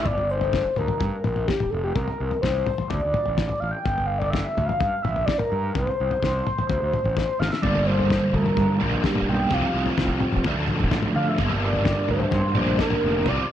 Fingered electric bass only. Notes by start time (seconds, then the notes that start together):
0.05 G1
0.78 D2
1.00 G2
1.26 A#1
1.72 F1
1.95 C2
2.20 C2
2.43 C2
2.90 D2
3.05 D2
3.28 A1
3.62 A1
3.86 G1
4.57 D2
4.80 G2
5.04 A#1
5.52 G2
5.75 C2
6.00 C2
6.22 C2
6.70 D2
6.82 D2
7.04 A1
7.40 G#1
7.63 G1
8.33 D2
8.57 G2
8.81 A#1
9.27 B1
9.51 C2
9.74 C2
9.98 C2
10.45 D2
10.57 D2
10.80 A1
11.15 D3
11.38 G1
12.09 D2
12.32 G2
12.56 A#1
13.04 F1
13.26 C2